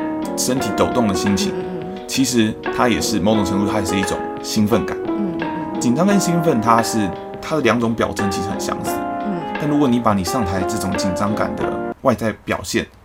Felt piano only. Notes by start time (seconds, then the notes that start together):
Already playing: G3 A#3 C#4 F4
0.23 G3 A#3 C#4
0.28 F4
0.57 F#3 A#3 B3
0.62 D4
0.69 D#4
2.97 F#3 A#3 B3
3.02 F4
3.32 E3 G#3 A#3
3.37 C#4
5.03 E3 G#3 A#3
5.08 E4
5.72 E3 G#3 A#3
5.77 D#4
6.09 G3 G#3 C4
6.14 D#4
8.50 G3 G#3 C4
8.56 F4
8.84 F3 G#3 C4
8.89 D4
10.56 F3 G#3 C4
10.62 F4
11.28 F3 G#3 C4
11.33 F4
11.58 F3 G3 A#3
11.63 D4